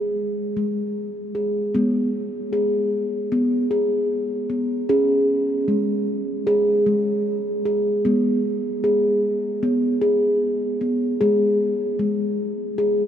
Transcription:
0.00 0.58 G#4 medium
0.57 1.35 G#3 medium
1.35 1.75 G#4 medium
1.75 4.86 G#3 medium
1.75 2.53 B3 medium
2.53 3.32 G#4 medium
3.32 3.71 B3 medium
3.71 4.50 G#4 medium
4.50 4.89 B3 medium
4.89 8.01 C#4 medium
4.89 5.68 G#4 medium
5.68 6.47 G#3 medium
6.47 6.86 G#4 medium
6.86 7.65 G#3 medium
7.65 8.05 G#4 medium
8.05 11.17 G#3 medium
8.05 8.84 B3 medium
8.84 9.63 G#4 medium
9.63 10.02 B3 medium
10.02 10.81 G#4 medium
10.81 11.20 B3 medium
11.21 11.98 G#3 medium
11.21 11.99 G#4 medium
11.99 12.78 G#3 medium
12.78 13.08 G#4 medium

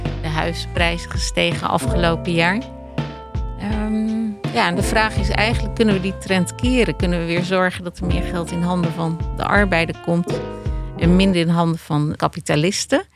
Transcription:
0.00 0.42 G1 loud
0.00 1.80 G3 medium
0.00 1.82 D#4 medium
0.00 0.43 F4 loud
0.00 1.84 F4 medium
0.00 1.85 G4 medium
0.00 1.87 B4 medium
0.05 snare loud
0.05 closed hi-hat medium
0.42 0.75 A#1 medium
0.42 0.75 G4 medium
0.42 shaker soft
0.75 1.11 D#2 medium
0.75 0.79 C#5 medium
0.75 kick medium
0.79 1.85 B4 loud
0.79 closed hi-hat medium
1.14 kick medium
1.14 shaker soft
1.51 snare loud
1.51 closed hi-hat medium
1.81 4.71 C3 medium
1.81 4.74 A#3 medium
1.87 3.30 C2 medium
1.87 4.78 A4 medium
1.87 4.76 E5 medium
1.87 kick loud
1.87 shaker soft
1.94 4.79 D5 medium
2.25 closed hi-hat medium
2.61 closed hi-hat medium
2.61 shaker medium
2.98 3.74 A4 medium
2.98 snare loud
2.98 closed hi-hat medium
3.35 3.68 A#1 loud
3.35 kick medium
3.35 shaker soft
3.70 4.04 G1 medium
3.70 4.46 G4 medium
3.70 kick medium
3.70 closed hi-hat medium
4.08 shaker soft
4.44 4.83 F4 medium
4.44 snare loud
4.44 closed hi-hat medium
4.73 7.65 C3 medium
4.73 7.67 A#3 medium
4.79 5.14 A#1 medium
4.79 7.68 E4 medium
4.79 5.19 G4 medium
4.79 7.70 A4 medium
4.79 kick medium
4.79 shaker soft
4.86 7.72 C5 medium
5.17 6.23 C2 loud
5.17 5.92 A4 loud
5.17 kick loud
5.17 closed hi-hat medium
5.53 kick loud
5.53 closed hi-hat soft
5.53 shaker medium
5.91 6.29 C5 loud
5.91 snare loud
5.91 closed hi-hat medium
6.27 6.60 A1 medium
6.27 6.62 A4 loud
6.27 closed hi-hat soft
6.27 shaker soft
6.63 6.97 G1 medium
6.63 7.70 A4 medium
6.63 kick medium
6.63 closed hi-hat medium
7.00 kick loud
7.00 shaker soft
7.37 snare loud
7.37 closed hi-hat medium
7.72 shaker soft
7.98 8.09 C2 medium
8.03 10.22 D3 medium
8.07 8.79 D2 loud
8.07 10.24 C4 medium
8.07 kick loud
8.07 closed hi-hat medium
8.11 8.44 C5 loud
8.11 10.26 E5 medium
8.16 10.28 F4 medium
8.47 8.84 A#4 loud
8.47 closed hi-hat medium
8.47 shaker medium
8.83 9.57 A4 medium
8.83 snare loud
8.83 closed hi-hat medium
9.20 9.53 C2 medium
9.20 kick medium
9.20 shaker soft
9.56 9.89 A1 medium
9.56 9.93 F4 medium
9.56 kick medium
9.56 closed hi-hat medium
9.93 10.31 F4 medium
9.93 shaker soft
10.27 10.63 G#1 medium
10.27 11.01 G#3 medium
10.27 11.02 F#4 medium
10.27 snare loud
10.27 closed hi-hat medium
10.31 10.99 D#4 medium
10.31 11.03 A#4 medium
10.31 11.04 B4 medium
10.65 10.99 F1 medium
10.65 kick medium
10.65 shaker soft
10.96 11.33 G3 medium
11.00 11.33 G1 loud
11.00 11.33 F4 medium
11.00 kick loud
11.00 closed hi-hat medium
11.05 11.33 D4 medium
11.05 11.33 A4 medium
11.09 11.33 A#4 medium

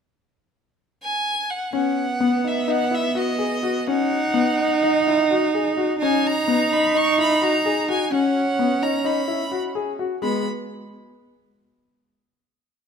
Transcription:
1.04 1.52 G#5 medium
1.50 1.74 F#5 medium
1.73 3.90 B3 medium
1.73 2.03 C#4 medium
1.73 2.49 F#5 medium
2.20 2.36 B3 medium
2.44 2.59 D#4 medium
2.44 2.72 E5 medium
2.68 2.83 D#4 medium
2.68 2.96 F#5 medium
2.91 3.06 E4 medium
2.91 3.19 E5 medium
3.15 3.30 F#4 medium
3.15 3.88 D#5 medium
3.39 3.54 G#4 medium
3.63 3.78 F#4 medium
3.87 4.17 C#4 medium
3.87 5.98 D#4 loud
3.87 5.26 F#5 medium
4.34 4.49 B3 medium
4.59 4.73 D#4 medium
4.83 4.97 D#4 medium
5.07 5.22 E4 medium
5.31 5.45 F#4 medium
5.54 5.69 G#4 medium
5.77 5.92 F#4 medium
5.98 6.31 C#4 medium
5.98 8.12 D#4 loud
6.03 6.28 G#5 medium
6.27 6.74 A#5 medium
6.48 6.62 B3 medium
6.71 6.86 D#4 medium
6.71 6.98 B5 medium
6.95 7.09 D#4 medium
6.95 7.19 C#6 medium
7.18 7.33 E4 medium
7.18 7.45 B5 medium
7.42 7.56 F#4 medium
7.42 7.89 A#5 medium
7.65 7.80 G#4 medium
7.89 8.03 F#4 medium
7.89 8.11 G#5 medium
8.11 9.99 C#4 medium
8.11 8.41 C#4 medium
8.11 8.84 F#5 medium
8.59 8.74 B3 medium
8.82 8.97 D#4 medium
8.82 9.07 A#5 medium
9.05 9.20 D#4 medium
9.05 9.58 B5 medium
9.28 9.43 E4 medium
9.52 9.66 F#4 medium
9.75 9.90 G#4 medium
9.99 10.14 F#4 medium
10.22 10.44 G#3 medium
10.22 10.45 B3 medium
10.22 10.45 B5 medium

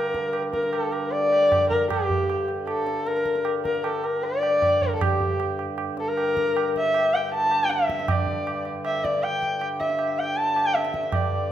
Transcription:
0.00 1.90 G2 medium
0.00 1.90 D3 medium
0.00 0.43 A#4 loud
0.14 tabla ke medium
0.33 tabla na medium
0.53 0.75 A#4 medium
0.53 tabla ke medium
0.63 tabla te medium
0.73 0.94 A4 medium
0.73 tabla na medium
0.92 1.13 A#4 medium
0.92 tabla na medium
1.12 1.69 D5 loud
1.12 tabla tin medium
1.32 tabla na medium
1.52 tabla na medium
1.52 tabla ge medium
1.70 1.89 A#4 medium
1.70 tabla ge medium
1.90 8.08 G2 medium
1.90 8.08 D3 medium
1.90 2.45 G4 medium
1.90 tabla na loud
1.90 tabla ge medium
2.10 tabla ge medium
2.30 tabla na medium
2.48 tabla na medium
2.67 3.08 A4 medium
2.67 tabla na medium
2.87 tabla te medium
3.06 3.46 A#4 medium
3.06 tabla te medium
3.17 tabla te medium
3.25 tabla ke medium
3.35 tabla te medium
3.45 tabla na medium
3.64 3.82 A#4 medium
3.64 tabla ke medium
3.75 tabla te medium
3.82 4.06 A4 medium
3.82 3.85 A#4 medium
3.82 tabla na medium
4.04 4.25 A#4 medium
4.04 tabla na medium
4.23 4.84 D5 loud
4.23 tabla tin medium
4.43 tabla na medium
4.62 tabla na medium
4.62 tabla ge medium
4.82 4.95 A#4 medium
4.82 tabla ge medium
4.95 5.04 A4 medium
5.01 5.60 G4 medium
5.01 tabla na loud
5.01 tabla ge medium
5.21 tabla ge medium
5.40 tabla na medium
5.59 tabla na medium
5.78 tabla na medium
5.97 6.10 A4 medium
5.97 tabla te medium
6.08 6.66 A#4 loud
6.17 tabla na medium
6.37 tabla ke medium
6.57 tabla na medium
6.76 7.15 E5 loud
6.76 tabla ke medium
6.86 tabla te medium
6.94 tabla na medium
7.13 7.33 G5 medium
7.13 tabla na medium
7.33 7.65 A5 loud
7.33 tabla tin medium
7.51 tabla na medium
7.64 7.72 G5 medium
7.70 8.12 E5 medium
7.70 tabla te medium
7.80 tabla te medium
7.89 tabla ke medium
7.99 tabla te medium
8.08 11.52 G2 medium
8.08 11.52 D3 medium
8.08 8.68 D5 medium
8.08 tabla na loud
8.08 tabla ge loud
8.27 tabla ge medium
8.47 tabla na medium
8.65 tabla na medium
8.85 9.06 E5 medium
8.85 tabla na medium
9.04 9.25 D5 medium
9.04 tabla ke medium
9.14 tabla te medium
9.23 9.62 G5 medium
9.23 tabla na medium
9.43 tabla ke medium
9.61 tabla na medium
9.80 10.21 E5 medium
9.80 tabla ke medium
9.90 tabla te medium
9.99 tabla na medium
10.18 10.38 G5 medium
10.18 tabla na medium
10.37 10.68 A5 loud
10.37 tabla tin medium
10.56 tabla na medium
10.66 10.76 G5 medium
10.74 11.16 E5 medium
10.74 tabla te medium
10.85 tabla te medium
10.94 tabla ke medium
11.03 tabla te medium
11.12 11.52 D5 medium
11.12 tabla na loud
11.12 tabla ge medium
11.32 tabla ge medium

